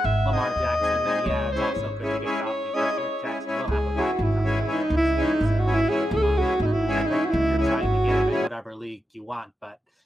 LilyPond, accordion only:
\new Staff \with { instrumentName = "Accordion" } { \time 5/8 \key cis \minor \tempo 4 = 124 r8 <gis bis dis' gis'>8 r8 <gis bis dis' gis'>8 <gis bis dis' gis'>8 | r8 <gis cis' e' gis'>8 r8 <gis cis' e' gis'>8 <gis cis' e' gis'>8 | r8 <gis cis' e' gis'>8 r8 <gis cis' e' gis'>8 <gis cis' e' gis'>8 | r8 <e gis cis' e' gis'>8 r8 <e gis cis' e' gis'>8 <e gis cis' e' gis'>8 |
r8 <e gis cis' e' gis'>8 r8 <e gis cis' e' gis'>8 <e gis cis' e' gis'>8 | r8 <e gis cis' e' gis'>8 r8 <e gis cis' e' gis'>8 <e gis cis' e' gis'>8 | r8 <e gis cis' e' gis'>8 r8 <e gis cis' e' gis'>8 <e gis cis' e' gis'>8 | }